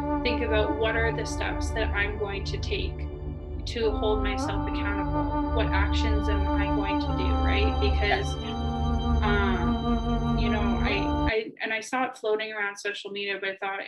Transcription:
Already playing: G1 D2 G2 D4 C5 D5
3.25 G1 D2 G5
3.82 D4
3.90 C4
4.45 D#4
4.54 D4
5.83 D4
7.09 C4
8.37 A#3
10.91 D4

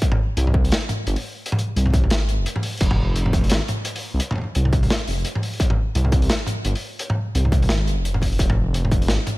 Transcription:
0.02 kick, closed hi-hat
0.12 mid tom
0.37 C2, closed hi-hat
0.47 mid tom
0.54 kick
0.65 open hi-hat
0.72 snare, closed hi-hat
0.89 closed hi-hat, mid tom
1.06 G1, closed hi-hat
1.16 open hi-hat
1.46 closed hi-hat
1.52 mid tom
1.59 closed hi-hat
1.76 C2, closed hi-hat
1.86 mid tom
1.90 mid tom
1.93 kick, closed hi-hat, mid tom
1.96 mid tom
1.98 mid tom
2.04 mid tom
2.10 G#1, snare, closed hi-hat
2.29 closed hi-hat
2.39 F1
2.46 closed hi-hat
2.56 mid tom
2.63 open hi-hat
2.77 F1, kick, closed hi-hat, open hi-hat, crash
2.91 mid tom
3.16 closed hi-hat
3.26 mid tom
3.33 kick, closed hi-hat
3.44 open hi-hat
3.50 G#1, snare, closed hi-hat
3.68 closed hi-hat, mid tom
3.85 closed hi-hat
3.96 open hi-hat
4.14 C2
4.20 closed hi-hat
4.31 mid tom
4.32 mid tom
4.36 mid tom
4.38 mid tom
4.42 mid tom
4.44 mid tom
4.55 C2, closed hi-hat
4.65 mid tom
4.73 kick, closed hi-hat
4.83 mid tom, open hi-hat
4.90 snare, closed hi-hat
5.07 F1, closed hi-hat
5.11 closed hi-hat
5.13 closed hi-hat
5.18 closed hi-hat
5.23 closed hi-hat
5.25 closed hi-hat
5.35 mid tom
5.43 open hi-hat
5.53 open hi-hat
5.60 kick, closed hi-hat
5.70 mid tom
5.95 C2, closed hi-hat
6.05 mid tom
6.12 kick, closed hi-hat
6.22 open hi-hat
6.30 snare, closed hi-hat
6.47 closed hi-hat, mid tom
6.65 G1, closed hi-hat
6.75 open hi-hat
6.99 closed hi-hat
7.10 mid tom
7.35 C2, closed hi-hat
7.45 mid tom
7.52 kick, closed hi-hat
7.62 mid tom, open hi-hat
7.69 G#1, snare, closed hi-hat
7.87 G1, closed hi-hat
7.97 F1
8.05 closed hi-hat
8.14 mid tom
8.22 kick, open hi-hat
8.32 open hi-hat
8.39 F1, kick, closed hi-hat
8.50 mid tom
8.74 closed hi-hat
8.85 mid tom
8.91 kick, closed hi-hat
9.02 open hi-hat
9.08 G#1, snare, closed hi-hat
9.27 closed hi-hat, mid tom

